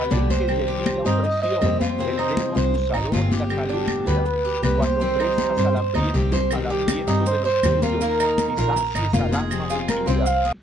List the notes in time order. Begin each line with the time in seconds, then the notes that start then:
Already playing: B3
0.10 C2 B2 D3 G3 B3 D4 G4, high conga, short guiro
0.29 G3 B3 G4 C5, high conga, short guiro
0.48 C3 D#3 G3 C4 G4, high conga, long guiro, claves
0.68 G4 C5, high conga
0.86 high conga, short guiro, claves
1.05 G2 D#3 G3 C4 D#4 G4, high conga, short guiro
1.23 D#5, muted steel-string acoustic guitar stroke, high conga, long guiro
1.42 C5 D#5, high conga
1.61 F2 C3 D#3 G3 C4 G4, high conga, short guiro, claves
1.79 G3 C4 F4 G4 C5, high conga, short guiro
1.98 C3 D#3 G#3 C4 F4, high conga, long guiro
2.18 D#4, high conga, claves
2.37 high conga, short guiro
2.55 C2 D#3 G#3 C4 F4 C5, high conga, short guiro
2.74 muted steel-string acoustic guitar stroke, high conga, long guiro
2.93 G#1 D#4, high conga, claves
3.12 G1 C3 D#3 G#3 C4 F4, high conga, short guiro
3.30 G#3 C4 F4 G4, high conga, short guiro
3.50 B2 D3 G3 B3 G4, high conga, long guiro, claves
3.69 D4 G4, high conga
3.88 high conga, short guiro, claves
4.06 D2 D3 G3 B3 G4, high conga, short guiro
4.25 B4, muted steel-string acoustic guitar stroke, high conga, long guiro
4.44 G4, high conga
4.63 C2 B2 D3 G3 B3 G4 B4, high conga, short guiro, claves
4.82 B3 G4 C5, high conga, short guiro
5.00 C3 D#3 G3 C4 G4, high conga, long guiro
5.20 D#4, high conga, claves
5.38 high conga, short guiro
5.57 G2 D#3 G3 C4 G4 C5, high conga, short guiro
5.76 muted steel-string acoustic guitar stroke, high conga, long guiro
5.95 D2 D#4, high conga, claves
6.13 C2 C3 D#3 G3 C4 G4, short guiro
6.32 G3 C4 G4 C5, low conga, short guiro
6.51 C3 D#3 G3 C4 G4, high conga, long guiro, claves, maracas
6.70 G4, high conga
6.88 high conga, short guiro, claves, maracas
7.07 G2 D#3 G3 C4 D#4 G4, high conga, short guiro, maracas
7.26 C5, muted steel-string acoustic guitar stroke, high conga, long guiro, maracas
7.45 C5, high conga
7.63 D#2 C3 D#3 G3 C4 G4, high conga, short guiro, claves, maracas
7.82 G3 C4 F4 G4 A#4, high conga, short guiro, maracas
8.01 D#3 A#3 D#4 F4, high conga, long guiro, maracas
8.20 D#4, high conga, claves, maracas
8.38 high conga, short guiro, maracas
8.57 A#1 A#3 D#4 F4 A#4, high conga, short guiro, maracas
8.76 muted steel-string acoustic guitar stroke, high conga, long guiro, maracas
8.95 G1 D#4, high conga, claves, maracas
9.13 F1 D#3 A#3 D#4 F4, high conga, short guiro, maracas
9.31 A#3 D#4 F4 G#4, high conga, short guiro, maracas
9.50 C3 F3 G#3 C4 F4, high conga, long guiro, claves, maracas
9.70 F4 G#4, high conga, maracas
9.88 A#4, high conga, short guiro, claves, maracas
10.06 C2 F3 G#3 C4 F4 C5, high conga, short guiro, maracas
10.25 F5, muted steel-string acoustic guitar stroke, high conga, long guiro, maracas
10.45 G#4, high conga